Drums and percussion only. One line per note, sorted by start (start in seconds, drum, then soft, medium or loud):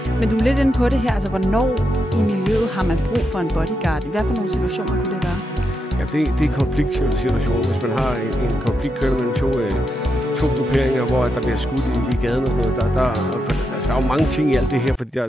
0.05 closed hi-hat medium
0.22 closed hi-hat soft
0.39 closed hi-hat medium
0.57 closed hi-hat soft
0.74 closed hi-hat medium
0.91 closed hi-hat soft
1.08 kick loud
1.08 closed hi-hat medium
1.26 closed hi-hat soft
1.43 closed hi-hat loud
1.60 closed hi-hat soft
1.77 closed hi-hat medium
1.77 mid tom medium
1.95 closed hi-hat soft
2.12 closed hi-hat medium
2.29 closed hi-hat soft
2.46 snare loud
2.46 closed hi-hat medium
2.64 closed hi-hat soft
2.81 closed hi-hat medium
2.98 closed hi-hat soft
3.15 kick loud
3.15 snare medium
3.15 closed hi-hat medium
3.32 closed hi-hat soft
3.50 closed hi-hat medium
3.67 closed hi-hat soft
3.84 kick loud
3.84 closed hi-hat medium
4.01 closed hi-hat soft
4.19 closed hi-hat medium
4.36 closed hi-hat soft
4.53 closed hi-hat medium
4.70 closed hi-hat soft
4.88 closed hi-hat medium
5.05 closed hi-hat soft
5.22 snare loud
5.22 closed hi-hat medium
5.39 closed hi-hat soft
5.57 closed hi-hat medium
5.74 closed hi-hat soft
5.91 closed hi-hat medium
6.08 closed hi-hat soft
6.26 closed hi-hat medium
6.43 closed hi-hat soft
6.60 kick loud
6.60 closed hi-hat medium
6.77 closed hi-hat soft
6.95 closed hi-hat medium
7.12 closed hi-hat soft
7.29 closed hi-hat medium
7.29 mid tom medium
7.46 closed hi-hat soft
7.63 open hi-hat medium
7.81 closed hi-hat soft
7.98 snare loud
7.98 closed hi-hat medium
8.15 closed hi-hat soft
8.32 closed hi-hat medium
8.50 closed hi-hat soft
8.67 kick loud
8.67 closed hi-hat medium
8.84 closed hi-hat soft
9.01 open hi-hat medium
9.19 closed hi-hat soft
9.36 kick loud
9.36 closed hi-hat medium
9.53 closed hi-hat soft
9.70 closed hi-hat medium
9.88 closed hi-hat soft
10.05 closed hi-hat medium
10.22 closed hi-hat soft
10.39 open hi-hat medium
10.57 closed hi-hat soft
10.74 snare loud
10.74 closed hi-hat medium
10.91 closed hi-hat soft
11.08 closed hi-hat medium
11.26 closed hi-hat soft
11.43 closed hi-hat medium
11.60 closed hi-hat soft
11.77 open hi-hat medium
11.94 closed hi-hat soft
12.12 kick loud
12.12 closed hi-hat medium
12.29 closed hi-hat soft
12.46 closed hi-hat medium
12.63 closed hi-hat soft
12.81 closed hi-hat medium
12.81 mid tom medium
12.98 closed hi-hat soft
13.15 open hi-hat medium
13.32 closed hi-hat soft
13.50 snare loud
13.50 closed hi-hat medium
13.67 closed hi-hat soft
13.84 closed hi-hat medium
14.01 closed hi-hat soft
14.19 kick loud
14.19 snare medium
14.19 closed hi-hat medium
14.36 closed hi-hat soft
14.53 open hi-hat medium
14.70 closed hi-hat soft
14.88 kick loud
14.88 closed hi-hat medium